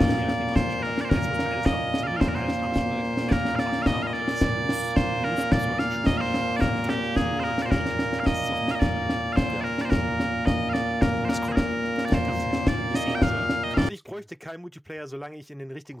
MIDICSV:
0, 0, Header, 1, 3, 480
1, 0, Start_track
1, 0, Key_signature, -2, "major"
1, 0, Tempo, 550459
1, 971, Time_signature, 4, 2, 24, 8
1, 12111, End_track
2, 0, Start_track
2, 0, Title_t, "Bagpipes"
2, 0, Program_c, 0, 109
2, 0, Note_on_c, 0, 46, 89
2, 0, Note_on_c, 0, 58, 89
2, 0, Note_on_c, 0, 74, 85
2, 483, Note_off_c, 0, 74, 0
2, 483, Note_on_c, 0, 72, 93
2, 722, Note_off_c, 0, 72, 0
2, 722, Note_on_c, 0, 70, 86
2, 880, Note_off_c, 0, 70, 0
2, 880, Note_on_c, 0, 74, 72
2, 911, Note_off_c, 0, 74, 0
2, 911, Note_on_c, 0, 72, 72
2, 957, Note_off_c, 0, 72, 0
2, 957, Note_on_c, 0, 70, 87
2, 1444, Note_off_c, 0, 70, 0
2, 1444, Note_on_c, 0, 75, 90
2, 1771, Note_off_c, 0, 75, 0
2, 1771, Note_on_c, 0, 77, 80
2, 1804, Note_off_c, 0, 77, 0
2, 1804, Note_on_c, 0, 74, 80
2, 1887, Note_off_c, 0, 74, 0
2, 1887, Note_on_c, 0, 77, 73
2, 1921, Note_off_c, 0, 77, 0
2, 1921, Note_on_c, 0, 72, 73
2, 1994, Note_off_c, 0, 72, 0
2, 1994, Note_on_c, 0, 70, 61
2, 2050, Note_off_c, 0, 70, 0
2, 2050, Note_on_c, 0, 72, 69
2, 2867, Note_off_c, 0, 72, 0
2, 2867, Note_on_c, 0, 74, 86
2, 2897, Note_off_c, 0, 74, 0
2, 2897, Note_on_c, 0, 70, 86
2, 3101, Note_off_c, 0, 70, 0
2, 3101, Note_on_c, 0, 77, 98
2, 3133, Note_off_c, 0, 77, 0
2, 3133, Note_on_c, 0, 74, 98
2, 3333, Note_off_c, 0, 74, 0
2, 3333, Note_on_c, 0, 77, 97
2, 3371, Note_off_c, 0, 77, 0
2, 3371, Note_on_c, 0, 75, 97
2, 3508, Note_off_c, 0, 75, 0
2, 3508, Note_on_c, 0, 77, 76
2, 3547, Note_off_c, 0, 77, 0
2, 3547, Note_on_c, 0, 75, 76
2, 3604, Note_off_c, 0, 75, 0
2, 3604, Note_on_c, 0, 74, 99
2, 4325, Note_off_c, 0, 74, 0
2, 4325, Note_on_c, 0, 72, 92
2, 4572, Note_off_c, 0, 72, 0
2, 4572, Note_on_c, 0, 70, 96
2, 4813, Note_off_c, 0, 70, 0
2, 4813, Note_on_c, 0, 74, 96
2, 5049, Note_off_c, 0, 74, 0
2, 5049, Note_on_c, 0, 77, 100
2, 5284, Note_off_c, 0, 77, 0
2, 5284, Note_on_c, 0, 75, 97
2, 5383, Note_off_c, 0, 75, 0
2, 5383, Note_on_c, 0, 77, 108
2, 5412, Note_off_c, 0, 77, 0
2, 5412, Note_on_c, 0, 72, 108
2, 5722, Note_off_c, 0, 72, 0
2, 5722, Note_on_c, 0, 74, 90
2, 5760, Note_off_c, 0, 74, 0
2, 5760, Note_on_c, 0, 70, 90
2, 6011, Note_off_c, 0, 70, 0
2, 6011, Note_on_c, 0, 67, 87
2, 6244, Note_off_c, 0, 67, 0
2, 6244, Note_on_c, 0, 68, 89
2, 6452, Note_off_c, 0, 68, 0
2, 6452, Note_on_c, 0, 72, 90
2, 6486, Note_off_c, 0, 72, 0
2, 6486, Note_on_c, 0, 70, 90
2, 6644, Note_off_c, 0, 70, 0
2, 6644, Note_on_c, 0, 74, 74
2, 6674, Note_off_c, 0, 74, 0
2, 6674, Note_on_c, 0, 72, 74
2, 6722, Note_off_c, 0, 72, 0
2, 6722, Note_on_c, 0, 70, 86
2, 7147, Note_off_c, 0, 70, 0
2, 7147, Note_on_c, 0, 77, 70
2, 7203, Note_off_c, 0, 77, 0
2, 7203, Note_on_c, 0, 75, 97
2, 7594, Note_off_c, 0, 75, 0
2, 7594, Note_on_c, 0, 77, 72
2, 7629, Note_off_c, 0, 77, 0
2, 7629, Note_on_c, 0, 75, 72
2, 7670, Note_off_c, 0, 75, 0
2, 7670, Note_on_c, 0, 74, 89
2, 8131, Note_off_c, 0, 74, 0
2, 8131, Note_on_c, 0, 77, 89
2, 8161, Note_off_c, 0, 77, 0
2, 8161, Note_on_c, 0, 72, 89
2, 8376, Note_off_c, 0, 72, 0
2, 8376, Note_on_c, 0, 74, 85
2, 8405, Note_off_c, 0, 74, 0
2, 8405, Note_on_c, 0, 70, 85
2, 8556, Note_off_c, 0, 70, 0
2, 8556, Note_on_c, 0, 74, 72
2, 8587, Note_off_c, 0, 74, 0
2, 8587, Note_on_c, 0, 72, 72
2, 8636, Note_off_c, 0, 72, 0
2, 8636, Note_on_c, 0, 70, 80
2, 9119, Note_off_c, 0, 70, 0
2, 9119, Note_on_c, 0, 75, 89
2, 9324, Note_off_c, 0, 75, 0
2, 9324, Note_on_c, 0, 77, 89
2, 9358, Note_off_c, 0, 77, 0
2, 9358, Note_on_c, 0, 74, 89
2, 9605, Note_off_c, 0, 74, 0
2, 9605, Note_on_c, 0, 70, 74
2, 9810, Note_off_c, 0, 70, 0
2, 9810, Note_on_c, 0, 72, 48
2, 9847, Note_off_c, 0, 72, 0
2, 9847, Note_on_c, 0, 70, 79
2, 10016, Note_off_c, 0, 70, 0
2, 10016, Note_on_c, 0, 72, 52
2, 10045, Note_off_c, 0, 72, 0
2, 10045, Note_on_c, 0, 68, 52
2, 10077, Note_off_c, 0, 68, 0
2, 10077, Note_on_c, 0, 70, 78
2, 10508, Note_off_c, 0, 70, 0
2, 10508, Note_on_c, 0, 74, 74
2, 10584, Note_off_c, 0, 74, 0
2, 10584, Note_on_c, 0, 72, 84
2, 11055, Note_off_c, 0, 72, 0
2, 11055, Note_on_c, 0, 74, 90
2, 11297, Note_off_c, 0, 74, 0
2, 11297, Note_on_c, 0, 75, 98
2, 11466, Note_off_c, 0, 75, 0
2, 11466, Note_on_c, 0, 79, 75
2, 11533, Note_off_c, 0, 79, 0
2, 11533, Note_on_c, 0, 77, 103
2, 11889, Note_off_c, 0, 77, 0
2, 11889, Note_on_c, 0, 75, 96
2, 11981, Note_off_c, 0, 75, 0
2, 11981, Note_on_c, 0, 77, 96
2, 12011, Note_off_c, 0, 77, 0
2, 12011, Note_on_c, 0, 74, 96
2, 12111, Note_off_c, 0, 46, 0
2, 12111, Note_off_c, 0, 58, 0
2, 12111, Note_off_c, 0, 74, 0
2, 12111, End_track
3, 0, Start_track
3, 0, Title_t, "Drums"
3, 4, Note_on_c, 9, 35, 63
3, 4, Note_on_c, 9, 38, 102
3, 91, Note_off_c, 9, 35, 0
3, 91, Note_off_c, 9, 38, 0
3, 248, Note_on_c, 9, 38, 72
3, 336, Note_off_c, 9, 38, 0
3, 488, Note_on_c, 9, 35, 53
3, 488, Note_on_c, 9, 38, 98
3, 575, Note_off_c, 9, 35, 0
3, 575, Note_off_c, 9, 38, 0
3, 731, Note_on_c, 9, 38, 29
3, 819, Note_off_c, 9, 38, 0
3, 851, Note_on_c, 9, 38, 71
3, 938, Note_off_c, 9, 38, 0
3, 971, Note_on_c, 9, 35, 63
3, 971, Note_on_c, 9, 38, 98
3, 1058, Note_off_c, 9, 35, 0
3, 1058, Note_off_c, 9, 38, 0
3, 1213, Note_on_c, 9, 38, 74
3, 1300, Note_off_c, 9, 38, 0
3, 1448, Note_on_c, 9, 35, 58
3, 1448, Note_on_c, 9, 38, 94
3, 1535, Note_off_c, 9, 35, 0
3, 1535, Note_off_c, 9, 38, 0
3, 1691, Note_on_c, 9, 38, 76
3, 1778, Note_off_c, 9, 38, 0
3, 1929, Note_on_c, 9, 35, 58
3, 1929, Note_on_c, 9, 38, 96
3, 2016, Note_off_c, 9, 35, 0
3, 2016, Note_off_c, 9, 38, 0
3, 2050, Note_on_c, 9, 38, 28
3, 2137, Note_off_c, 9, 38, 0
3, 2167, Note_on_c, 9, 38, 71
3, 2254, Note_off_c, 9, 38, 0
3, 2286, Note_on_c, 9, 38, 28
3, 2373, Note_off_c, 9, 38, 0
3, 2404, Note_on_c, 9, 35, 47
3, 2404, Note_on_c, 9, 38, 88
3, 2491, Note_off_c, 9, 35, 0
3, 2491, Note_off_c, 9, 38, 0
3, 2647, Note_on_c, 9, 38, 27
3, 2734, Note_off_c, 9, 38, 0
3, 2767, Note_on_c, 9, 38, 72
3, 2854, Note_off_c, 9, 38, 0
3, 2888, Note_on_c, 9, 35, 55
3, 2888, Note_on_c, 9, 38, 88
3, 2975, Note_off_c, 9, 35, 0
3, 2975, Note_off_c, 9, 38, 0
3, 3010, Note_on_c, 9, 38, 62
3, 3098, Note_off_c, 9, 38, 0
3, 3127, Note_on_c, 9, 38, 71
3, 3214, Note_off_c, 9, 38, 0
3, 3248, Note_on_c, 9, 38, 60
3, 3335, Note_off_c, 9, 38, 0
3, 3367, Note_on_c, 9, 35, 53
3, 3367, Note_on_c, 9, 38, 91
3, 3454, Note_off_c, 9, 35, 0
3, 3454, Note_off_c, 9, 38, 0
3, 3490, Note_on_c, 9, 38, 28
3, 3578, Note_off_c, 9, 38, 0
3, 3609, Note_on_c, 9, 38, 28
3, 3696, Note_off_c, 9, 38, 0
3, 3729, Note_on_c, 9, 38, 75
3, 3817, Note_off_c, 9, 38, 0
3, 3849, Note_on_c, 9, 35, 55
3, 3849, Note_on_c, 9, 38, 89
3, 3936, Note_off_c, 9, 35, 0
3, 3936, Note_off_c, 9, 38, 0
3, 4091, Note_on_c, 9, 38, 75
3, 4178, Note_off_c, 9, 38, 0
3, 4330, Note_on_c, 9, 35, 53
3, 4330, Note_on_c, 9, 38, 91
3, 4417, Note_off_c, 9, 35, 0
3, 4417, Note_off_c, 9, 38, 0
3, 4570, Note_on_c, 9, 38, 28
3, 4657, Note_off_c, 9, 38, 0
3, 4691, Note_on_c, 9, 38, 71
3, 4778, Note_off_c, 9, 38, 0
3, 4811, Note_on_c, 9, 35, 60
3, 4811, Note_on_c, 9, 38, 99
3, 4898, Note_off_c, 9, 35, 0
3, 4898, Note_off_c, 9, 38, 0
3, 5051, Note_on_c, 9, 38, 76
3, 5138, Note_off_c, 9, 38, 0
3, 5289, Note_on_c, 9, 35, 55
3, 5289, Note_on_c, 9, 38, 98
3, 5376, Note_off_c, 9, 35, 0
3, 5376, Note_off_c, 9, 38, 0
3, 5530, Note_on_c, 9, 38, 74
3, 5618, Note_off_c, 9, 38, 0
3, 5769, Note_on_c, 9, 35, 58
3, 5769, Note_on_c, 9, 38, 97
3, 5856, Note_off_c, 9, 35, 0
3, 5856, Note_off_c, 9, 38, 0
3, 5888, Note_on_c, 9, 38, 27
3, 5975, Note_off_c, 9, 38, 0
3, 6008, Note_on_c, 9, 38, 72
3, 6095, Note_off_c, 9, 38, 0
3, 6131, Note_on_c, 9, 38, 28
3, 6218, Note_off_c, 9, 38, 0
3, 6247, Note_on_c, 9, 35, 49
3, 6247, Note_on_c, 9, 38, 81
3, 6334, Note_off_c, 9, 35, 0
3, 6334, Note_off_c, 9, 38, 0
3, 6488, Note_on_c, 9, 38, 26
3, 6575, Note_off_c, 9, 38, 0
3, 6609, Note_on_c, 9, 38, 69
3, 6697, Note_off_c, 9, 38, 0
3, 6728, Note_on_c, 9, 35, 54
3, 6728, Note_on_c, 9, 38, 83
3, 6816, Note_off_c, 9, 35, 0
3, 6816, Note_off_c, 9, 38, 0
3, 6850, Note_on_c, 9, 38, 60
3, 6937, Note_off_c, 9, 38, 0
3, 6968, Note_on_c, 9, 38, 70
3, 7055, Note_off_c, 9, 38, 0
3, 7087, Note_on_c, 9, 38, 60
3, 7174, Note_off_c, 9, 38, 0
3, 7208, Note_on_c, 9, 35, 51
3, 7208, Note_on_c, 9, 38, 96
3, 7295, Note_off_c, 9, 35, 0
3, 7295, Note_off_c, 9, 38, 0
3, 7448, Note_on_c, 9, 38, 27
3, 7535, Note_off_c, 9, 38, 0
3, 7570, Note_on_c, 9, 38, 73
3, 7657, Note_off_c, 9, 38, 0
3, 7689, Note_on_c, 9, 35, 61
3, 7689, Note_on_c, 9, 38, 93
3, 7776, Note_off_c, 9, 35, 0
3, 7776, Note_off_c, 9, 38, 0
3, 7931, Note_on_c, 9, 38, 71
3, 8018, Note_off_c, 9, 38, 0
3, 8173, Note_on_c, 9, 35, 50
3, 8173, Note_on_c, 9, 38, 94
3, 8260, Note_off_c, 9, 35, 0
3, 8260, Note_off_c, 9, 38, 0
3, 8414, Note_on_c, 9, 38, 29
3, 8501, Note_off_c, 9, 38, 0
3, 8532, Note_on_c, 9, 38, 73
3, 8619, Note_off_c, 9, 38, 0
3, 8648, Note_on_c, 9, 35, 61
3, 8648, Note_on_c, 9, 38, 95
3, 8735, Note_off_c, 9, 35, 0
3, 8735, Note_off_c, 9, 38, 0
3, 8892, Note_on_c, 9, 38, 75
3, 8980, Note_off_c, 9, 38, 0
3, 9131, Note_on_c, 9, 35, 53
3, 9131, Note_on_c, 9, 38, 92
3, 9218, Note_off_c, 9, 35, 0
3, 9218, Note_off_c, 9, 38, 0
3, 9370, Note_on_c, 9, 38, 75
3, 9458, Note_off_c, 9, 38, 0
3, 9608, Note_on_c, 9, 35, 58
3, 9608, Note_on_c, 9, 38, 94
3, 9696, Note_off_c, 9, 35, 0
3, 9696, Note_off_c, 9, 38, 0
3, 9727, Note_on_c, 9, 38, 28
3, 9814, Note_off_c, 9, 38, 0
3, 9847, Note_on_c, 9, 38, 72
3, 9934, Note_off_c, 9, 38, 0
3, 9970, Note_on_c, 9, 38, 25
3, 10057, Note_off_c, 9, 38, 0
3, 10090, Note_on_c, 9, 35, 49
3, 10090, Note_on_c, 9, 38, 87
3, 10177, Note_off_c, 9, 35, 0
3, 10177, Note_off_c, 9, 38, 0
3, 10330, Note_on_c, 9, 38, 26
3, 10417, Note_off_c, 9, 38, 0
3, 10448, Note_on_c, 9, 38, 66
3, 10535, Note_off_c, 9, 38, 0
3, 10569, Note_on_c, 9, 35, 66
3, 10569, Note_on_c, 9, 38, 112
3, 10657, Note_off_c, 9, 35, 0
3, 10657, Note_off_c, 9, 38, 0
3, 10808, Note_on_c, 9, 38, 31
3, 10895, Note_off_c, 9, 38, 0
3, 10926, Note_on_c, 9, 38, 80
3, 11013, Note_off_c, 9, 38, 0
3, 11046, Note_on_c, 9, 35, 63
3, 11046, Note_on_c, 9, 38, 104
3, 11133, Note_off_c, 9, 35, 0
3, 11133, Note_off_c, 9, 38, 0
3, 11287, Note_on_c, 9, 38, 82
3, 11375, Note_off_c, 9, 38, 0
3, 11405, Note_on_c, 9, 38, 75
3, 11493, Note_off_c, 9, 38, 0
3, 11525, Note_on_c, 9, 35, 63
3, 11525, Note_on_c, 9, 38, 101
3, 11612, Note_off_c, 9, 35, 0
3, 11612, Note_off_c, 9, 38, 0
3, 11767, Note_on_c, 9, 38, 79
3, 11854, Note_off_c, 9, 38, 0
3, 12009, Note_on_c, 9, 35, 57
3, 12009, Note_on_c, 9, 38, 94
3, 12096, Note_off_c, 9, 35, 0
3, 12096, Note_off_c, 9, 38, 0
3, 12111, End_track
0, 0, End_of_file